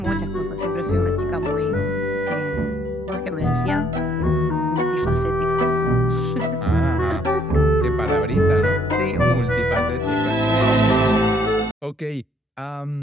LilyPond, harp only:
\new Staff \with { instrumentName = "Harp" } { \time 6/8 \key g \major \tempo 4. = 72 g,8 b8 <d' d''>8 fis,8 a8 <d' d''>8 | g,8 g8 fis8 g8 b'8 d'8 | e8 e'8 <e' b'>8 dis8 b8 <fis' b'>8 | e8 e'8 d'8 e'8 b'8 e'8 |
e8 cis'8 <g' a'>8 d8 d'8 <fis' a'>8 | fis,8 dis'8 <fis' b'>8 e,8 e'8 <g' b'>8 | a,8 c'8 b8 c'8 a'8 e'8 | }